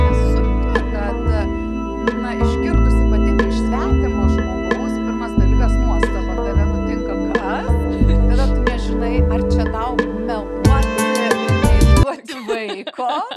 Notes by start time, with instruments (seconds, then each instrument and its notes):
Already playing: kora A3 B3 D4 E4
0.08 fm bass A1, ambient pad A3 C4 G4, synth texture E4 E5
0.26 tabla na
0.75 cross-stick
0.92 tabla tin
1.08 tabla na, tabla tin
1.25 tabla na, tabla tin, tabla ge
2.07 cross-stick
2.41 tabla na, tabla ge
2.57 tabla tin
2.73 fm bass A1
2.91 tabla na
3.39 cross-stick
3.55 tabla tin
3.72 tabla na, tabla tin
3.90 tabla tin, tabla ge
4.23 tabla na, tabla ge
4.38 cross-stick
4.56 tabla tin
4.71 cross-stick
4.90 tabla tin
5.37 fm bass G1, ambient pad G3 D4 A4 B4
5.54 tabla na
6.03 cross-stick
6.21 tabla tin
6.36 tabla na, tabla tin
6.54 tabla na, tabla tin, tabla ge
7.35 cross-stick
7.68 tabla na, tabla ge
7.85 tabla tin
8.01 fm bass G1
8.19 tabla na
8.67 cross-stick
8.84 tabla tin
9.00 tabla na, tabla tin
9.17 tabla tin, tabla ge
9.50 tabla na, tabla ge
9.66 cross-stick
9.84 tabla tin
9.99 cross-stick
10.17 tabla tin
10.65 fm bass A1, ambient pad A3 C4 G4, kora A3, kamancheh C5, kick, closed hi-hat, cabasa
10.83 closed hi-hat, tabla na
10.98 kora A3, cabasa
11.15 closed hi-hat, tabla tin, cabasa
11.30 kora G4, cross-stick, closed hi-hat, cabasa
11.48 closed hi-hat, mid tom
11.62 fm bass E1, kora D4, kamancheh D5, kick, tabla na, tabla tin, cabasa
11.80 fm bass C2, closed hi-hat, tabla na, tabla ge, cabasa
11.96 fm bass A1, kora E4, closed hi-hat, mid tom, cabasa